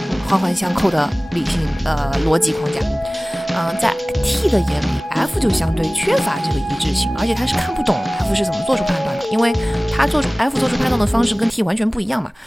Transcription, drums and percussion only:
0.11 snare, open hi-hat
0.28 snare, open hi-hat
0.45 open hi-hat
0.64 snare
0.78 snare, open hi-hat
0.98 snare
1.12 kick, open hi-hat
1.32 snare
1.46 snare, open hi-hat
1.65 snare
1.79 open hi-hat
1.97 closed hi-hat
2.13 snare, open hi-hat
2.47 snare, open hi-hat
2.66 snare
2.80 kick, open hi-hat, tambourine
3.14 open hi-hat, tambourine
3.31 snare, tambourine
3.47 snare, open hi-hat, tambourine
3.68 snare
3.82 snare, open hi-hat, tambourine
3.99 closed hi-hat, tambourine
4.15 kick, open hi-hat, tambourine
4.34 snare
4.48 open hi-hat, tambourine
4.67 snare, tambourine
4.82 snare, open hi-hat, tambourine
5.16 open hi-hat, tambourine
5.34 kick, tambourine
5.50 kick, open hi-hat, tambourine
5.68 kick
5.83 open hi-hat, tambourine
6.01 snare, tambourine
6.17 snare, open hi-hat, tambourine
6.36 snare
6.51 kick, open hi-hat, tambourine
6.69 snare, tambourine
6.85 open hi-hat, tambourine
7.18 open hi-hat, tambourine
7.37 closed hi-hat, tambourine
7.52 snare, open hi-hat, tambourine
7.86 snare, open hi-hat, tambourine
8.03 snare, tambourine
8.19 kick, open hi-hat, tambourine
8.52 open hi-hat, tambourine
8.71 snare, tambourine
8.86 snare, open hi-hat, tambourine
9.07 snare
9.21 open hi-hat, tambourine
9.39 closed hi-hat, tambourine
9.54 kick, open hi-hat, tambourine
9.74 snare
9.88 open hi-hat, tambourine
10.06 snare, tambourine
10.21 snare, open hi-hat, tambourine
10.55 snare, open hi-hat, tambourine
10.65 snare, open hi-hat
10.73 snare, open hi-hat, tambourine
10.81 snare, open hi-hat
10.89 kick, open hi-hat, tambourine
11.07 kick
11.23 open hi-hat, tambourine
11.40 snare, tambourine

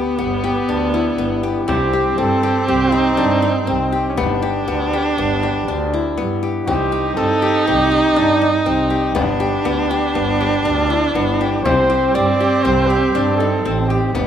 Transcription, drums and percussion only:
0.20 frame drum
0.44 frame drum
1.69 frame drum
1.94 frame drum
2.69 frame drum
2.94 frame drum
4.18 frame drum
5.18 frame drum
5.43 frame drum
6.43 frame drum
6.68 frame drum
6.93 frame drum
7.68 frame drum
7.92 frame drum
9.16 frame drum
9.42 frame drum
10.17 frame drum
10.42 frame drum
11.66 frame drum
11.90 frame drum
12.90 frame drum
14.15 frame drum

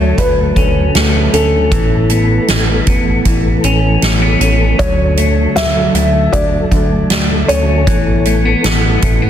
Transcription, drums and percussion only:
0.18 kick, closed hi-hat
0.56 kick, closed hi-hat
0.95 snare, closed hi-hat
1.34 closed hi-hat
1.72 kick, closed hi-hat
2.10 closed hi-hat
2.48 snare, closed hi-hat
2.87 kick, closed hi-hat
3.25 kick, closed hi-hat
3.64 closed hi-hat
4.02 snare, closed hi-hat
4.41 closed hi-hat
4.79 kick, closed hi-hat
5.17 closed hi-hat
5.56 snare, closed hi-hat
5.95 closed hi-hat
6.33 kick, closed hi-hat
6.71 kick, closed hi-hat
7.10 snare, closed hi-hat
7.49 closed hi-hat
7.87 kick, closed hi-hat
8.25 closed hi-hat
8.64 snare, closed hi-hat
9.02 kick, closed hi-hat

